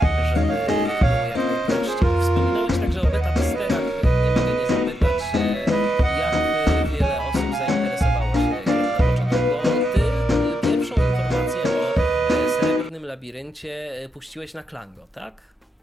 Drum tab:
RD |x-x-xx|x-x-xx|x-x-xx|x-x-xx|
SD |----o-|----o-|----o-|--o-o-|
BD |o-----|o-----|o-----|o-----|

RD |x-x-xx|x-x-xx|x-x-xx|x-x-xx|
SD |--o-o-|--o-o-|--o-o-|--o-o-|
BD |o-----|o-----|o-----|o-----|

RD |x-x-xx|x-x-xx|x-x-xx|x-x-xx|
SD |--o-o-|--o-o-|--o-o-|--o-o-|
BD |o-----|o-----|o-----|o-----|

RD |x-x-xx|
SD |--o-o-|
BD |o-----|